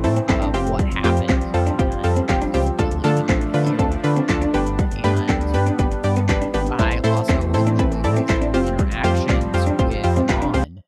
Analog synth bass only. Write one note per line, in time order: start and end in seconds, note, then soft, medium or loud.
0.04 0.20 A2 loud
0.29 0.55 A1 medium
0.54 0.78 F1 loud
0.91 1.00 F1 loud
1.04 1.20 F2 loud
1.29 1.45 C2 medium
1.54 1.70 F2 loud
1.79 1.95 F1 loud
2.04 2.20 F2 loud
2.29 2.45 F1 loud
2.54 2.70 C#2 medium
2.79 2.87 D2 loud
2.92 3.00 D2 medium
3.04 3.20 D3 loud
3.29 3.45 A1 loud
3.54 3.70 D3 loud
3.79 3.95 D2 loud
4.04 4.20 D3 loud
4.29 4.45 D2 medium
4.54 4.78 G1 loud
4.92 5.00 G1 loud
5.04 5.20 G2 loud
5.29 5.56 D2 loud
5.54 5.70 G2 loud
5.79 5.95 G1 loud
6.04 6.31 G2 loud
6.29 6.45 G1 loud
6.54 6.70 G#1 loud
6.79 6.87 A1 loud
6.92 7.00 A1 medium
7.04 7.20 A2 loud
7.29 7.55 E2 loud
7.54 7.81 A2 loud
7.79 8.06 A1 loud
8.04 8.20 A2 loud
8.29 8.55 A1 medium
8.54 8.78 F1 loud
8.91 9.00 F1 loud
9.04 9.20 F2 loud
9.29 9.45 C2 loud
9.54 9.70 F2 loud
9.79 9.95 F1 loud
10.04 10.20 F2 loud
10.29 10.45 F1 medium
10.54 10.64 C#2 medium